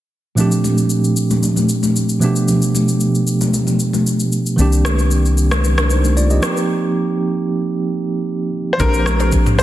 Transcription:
0.35 2.17 A#2 medium
0.35 2.18 F3 medium
0.35 2.18 A3 medium
0.35 2.19 C4 medium
0.35 low conga medium
0.35 shaker medium
0.39 2.19 D4 medium
0.39 2.20 G4 medium
0.52 shaker soft
0.64 high conga medium
0.64 shaker medium
0.78 shaker soft
0.90 shaker medium
1.04 shaker soft
1.17 shaker medium
1.31 high conga medium
1.31 shaker medium
1.43 low conga medium
1.43 shaker medium
1.56 high conga medium
1.56 shaker soft
1.69 shaker medium
1.83 high conga medium
1.83 shaker medium
1.96 shaker medium
2.09 shaker medium
2.19 4.27 B2 medium
2.19 4.28 F3 medium
2.19 4.28 A3 medium
2.19 4.29 B3 medium
2.19 shaker medium
2.24 4.29 D4 medium
2.24 4.30 G4 medium
2.36 shaker soft
2.48 low conga medium
2.48 shaker medium
2.62 shaker medium
2.75 high conga medium
2.75 shaker medium
2.88 shaker soft
3.00 shaker medium
3.15 shaker soft
3.27 shaker medium
3.41 high conga medium
3.41 shaker medium
3.54 low conga medium
3.54 shaker medium
3.67 high conga medium
3.67 shaker soft
3.80 shaker medium
3.93 high conga medium
3.93 shaker medium
4.07 shaker medium
4.20 shaker medium
4.32 shaker medium
4.46 shaker medium
4.56 6.39 C2 medium
4.56 6.38 D#3 medium
4.56 6.39 A#3 medium
4.56 6.39 C4 medium
4.56 low conga medium
4.56 shaker medium
4.60 5.63 D4 medium
4.60 5.63 G4 medium
4.73 shaker soft
4.85 cross-stick medium
4.85 high conga medium
4.85 shaker medium
4.99 shaker soft
5.11 shaker medium
5.25 shaker soft
5.38 shaker medium
5.51 cross-stick medium
5.51 high conga medium
5.51 shaker medium
5.64 low conga medium
5.64 shaker medium
5.77 5.90 D4 medium
5.77 5.90 A#4 medium
5.77 cross-stick medium
5.77 high conga medium
5.77 shaker soft
5.90 6.16 D#4 medium
5.90 6.15 C5 medium
5.90 shaker medium
6.04 high conga medium
6.04 shaker medium
6.17 6.30 F4 medium
6.17 6.30 D5 medium
6.17 shaker medium
6.30 6.45 G4 medium
6.30 6.56 D#5 medium
6.30 shaker medium
6.41 8.48 F3 medium
6.41 8.49 A#3 medium
6.41 8.50 C4 medium
6.41 8.50 D#4 medium
6.41 cross-stick medium
6.41 shaker medium
6.46 8.51 G4 medium
6.57 shaker medium
8.73 8.80 C5 medium
8.77 9.63 A#1 medium
8.77 9.63 F3 medium
8.77 9.63 A#3 medium
8.77 9.63 C4 medium
8.77 8.89 D4 loud
8.77 8.89 G4 medium
8.77 8.89 A4 medium
8.77 9.29 A#4 loud
8.77 8.89 C5 loud
8.77 kick loud
8.77 low conga medium
8.77 shaker medium
8.81 9.63 D4 medium
8.81 8.88 F#4 medium
8.89 9.63 G4 medium
8.94 shaker medium
9.06 cross-stick medium
9.06 high conga medium
9.06 shaker medium
9.20 9.56 D4 medium
9.20 9.56 G4 medium
9.20 9.56 A4 medium
9.20 9.56 C5 medium
9.20 shaker medium
9.32 kick medium
9.32 shaker medium
9.46 mid tom medium
9.46 shaker soft
9.59 9.63 D4 medium
9.59 9.63 G4 medium
9.59 9.63 A4 medium
9.59 9.63 C5 loud
9.59 9.63 C5 medium
9.59 low conga medium
9.59 shaker medium

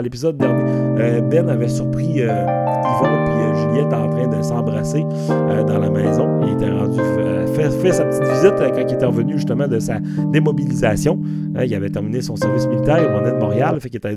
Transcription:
0.40 1.34 C3 medium
0.40 1.35 A3 medium
0.40 1.35 D#4 medium
0.40 1.36 D5 medium
2.29 2.47 C5 soft
2.29 2.47 F5 medium
2.48 2.66 D5 medium
2.48 2.65 G5 medium
2.67 2.85 D#5 soft
2.67 2.84 A5 medium
2.85 3.21 G5 soft
2.85 3.21 C6 medium
3.02 4.23 D#3 medium
3.02 4.23 A#3 medium
3.02 3.10 F4 medium
3.02 4.24 D5 medium
3.10 4.27 G4 medium
5.28 5.76 D#3 medium
5.28 5.76 A#3 medium
5.28 5.77 G4 medium
5.28 5.77 C5 medium
6.04 6.28 D#3 medium
6.04 6.28 A#3 medium
6.04 6.28 G4 medium
6.04 6.29 D#5 medium
6.41 6.91 C3 soft
6.41 6.92 A3 soft
6.41 6.95 C4 medium
6.41 6.92 D#4 medium
6.41 7.00 A4 medium
6.98 7.89 D#4 medium
6.98 7.95 C5 medium
7.91 8.21 G4 medium
7.91 8.20 D5 medium
8.22 8.29 D5 medium
8.30 9.02 G4 medium
8.30 9.01 D#5 medium
9.06 10.16 D#3 soft
9.06 10.17 G3 soft
9.06 10.17 D4 soft
10.17 10.51 D#3 soft
10.17 10.52 G3 soft
10.17 10.52 D4 soft
12.42 12.93 C3 medium
12.42 12.93 A3 soft
12.42 12.96 D#4 medium
12.42 12.95 C5 medium
12.98 13.75 G4 medium
12.98 13.75 D#5 medium

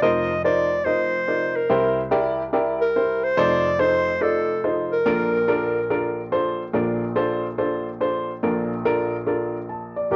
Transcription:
0.02 1.66 F1 medium
0.02 1.66 F2 medium
0.02 0.32 D#4 medium
0.02 0.32 F4 medium
0.02 0.32 A#4 medium
0.02 0.32 C5 loud
0.02 0.41 D#5 loud
0.44 0.74 D#4 medium
0.44 0.74 F4 medium
0.44 0.74 A#4 medium
0.44 0.74 C5 medium
0.44 0.86 D5 loud
0.85 1.16 D#4 medium
0.85 1.16 F4 medium
0.85 1.16 A#4 medium
0.85 1.58 C5 loud
0.85 1.16 D#5 medium
1.28 1.58 D#4 medium
1.28 1.58 F4 medium
1.28 1.58 A#4 medium
1.28 1.58 D5 medium
1.56 2.12 A#4 medium
1.70 3.34 C2 medium
1.70 3.34 C3 medium
1.70 2.00 E4 medium
1.70 2.00 G4 medium
1.70 2.00 A#4 medium
1.70 2.00 C5 loud
2.11 2.41 E4 medium
2.11 2.41 G4 medium
2.11 2.41 A#4 medium
2.11 2.42 D5 loud
2.53 2.83 E4 medium
2.53 2.83 G4 medium
2.53 2.83 A#4 medium
2.53 2.83 D5 medium
2.82 3.26 A#4 loud
2.96 3.26 E4 medium
2.96 3.26 G4 medium
2.96 3.26 A#4 medium
2.96 3.26 C5 medium
3.24 3.40 C5 loud
3.37 5.02 F1 medium
3.37 5.01 F2 medium
3.37 3.67 D#4 loud
3.37 3.67 F4 medium
3.37 3.68 A4 medium
3.37 3.67 C5 loud
3.37 3.82 D5 loud
3.79 4.09 D#4 medium
3.79 4.09 F4 medium
3.79 4.09 A4 medium
3.79 4.09 C5 medium
3.79 4.24 C5 loud
4.21 4.51 D#4 medium
4.21 4.51 F4 medium
4.21 4.51 A4 medium
4.21 4.64 A4 medium
4.21 4.52 D5 medium
4.64 4.94 D#4 medium
4.64 4.94 F4 medium
4.64 4.94 A4 medium
4.64 4.94 C5 medium
4.92 6.28 A#4 medium
5.06 6.70 A#1 medium
5.06 6.70 A#2 medium
5.06 5.36 D4 medium
5.06 5.36 F4 medium
5.06 5.36 A4 medium
5.06 5.36 A#4 loud
5.48 5.78 D4 medium
5.48 5.78 F4 medium
5.48 5.78 A4 medium
5.48 5.78 A#4 loud
5.90 6.20 D4 medium
5.90 6.20 F4 medium
5.90 6.20 A4 medium
5.90 6.20 A#4 medium
6.32 6.62 D4 medium
6.32 6.62 F4 medium
6.32 6.62 A4 medium
6.32 6.62 C5 medium
6.73 8.38 A#1 medium
6.73 8.38 A#2 medium
6.73 7.04 D4 medium
6.73 7.04 F4 medium
6.73 7.04 A4 medium
6.73 7.04 A#4 medium
7.16 7.46 D4 medium
7.16 7.46 F4 medium
7.16 7.46 A4 medium
7.16 7.46 C5 medium
7.58 7.88 D4 medium
7.58 7.88 F4 medium
7.58 7.88 A4 medium
7.58 7.88 C5 medium
8.01 8.30 D4 medium
8.01 8.30 F4 medium
8.01 8.31 A4 medium
8.01 8.31 C5 medium
8.43 10.07 A#1 medium
8.43 10.07 A#2 medium
8.43 8.73 D4 medium
8.43 8.73 F4 medium
8.43 8.73 A4 medium
8.43 8.73 A#4 medium
8.85 9.15 D4 medium
8.85 9.15 F4 medium
8.85 9.15 A4 medium
8.85 9.15 A#4 loud
9.26 9.57 D4 medium
9.26 9.57 F4 medium
9.26 9.57 A4 medium
9.26 9.57 A#4 medium
9.69 9.95 A5 medium
9.97 10.15 D5 medium
10.11 10.15 A#1 medium
10.11 10.15 A#2 medium
10.11 10.15 D4 medium
10.11 10.15 F4 medium
10.11 10.15 G4 medium
10.11 10.15 A#4 medium

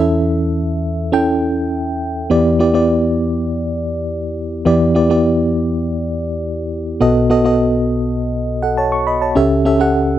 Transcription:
0.00 2.26 E2 medium
0.00 2.26 E3 medium
0.00 1.12 C#4 medium
0.00 1.13 E4 medium
0.00 1.13 A4 medium
0.00 2.32 E5 medium
1.12 2.23 C#4 medium
1.12 2.23 E4 medium
1.12 2.23 A4 medium
1.12 2.23 G5 loud
2.30 4.62 E2 medium
2.30 4.62 E3 medium
2.30 2.58 B3 medium
2.30 2.58 E4 medium
2.30 2.58 G4 medium
2.30 2.58 D5 medium
2.59 2.73 B3 medium
2.59 2.73 E4 medium
2.59 2.73 G4 medium
2.59 2.74 D5 medium
2.74 3.84 B3 medium
2.74 3.84 E4 medium
2.74 3.85 G4 medium
2.74 3.85 D5 loud
4.65 6.97 E2 medium
4.65 6.97 E3 medium
4.65 4.93 B3 medium
4.65 4.93 E4 medium
4.65 4.94 G4 medium
4.65 4.94 D5 medium
4.95 5.09 B3 medium
4.95 5.09 E4 medium
4.95 5.09 G4 medium
4.95 5.09 D5 medium
5.10 6.20 B3 medium
5.10 6.20 E4 medium
5.10 6.20 G4 medium
5.10 6.20 D5 medium
7.00 9.32 B1 medium
7.00 9.32 B2 medium
7.00 7.28 B3 medium
7.00 7.28 F#4 medium
7.00 7.29 A4 medium
7.00 7.29 D#5 medium
7.30 7.43 B3 medium
7.30 7.44 F#4 medium
7.30 7.44 A4 medium
7.30 7.44 D#5 medium
7.45 8.55 B3 medium
7.45 8.55 F#4 medium
7.45 8.48 A4 medium
7.45 8.48 D#5 medium
8.62 8.77 A4 medium
8.62 8.77 F#5 medium
8.77 8.92 C#5 medium
8.77 8.91 A5 medium
8.92 9.06 C#6 medium
9.07 9.21 D#5 medium
9.07 9.21 B5 medium
9.22 9.50 C#5 medium
9.22 9.50 A5 medium
9.35 10.19 C#2 medium
9.35 10.19 C#3 medium
9.35 9.63 C#4 medium
9.35 9.64 G4 medium
9.35 9.64 A4 medium
9.35 9.64 E5 medium
9.65 9.78 C#4 medium
9.65 9.79 G4 medium
9.65 9.79 A4 medium
9.65 9.80 E5 medium
9.80 10.19 C#4 medium
9.80 10.19 G4 medium
9.80 10.19 A4 medium
9.80 10.19 F#5 loud

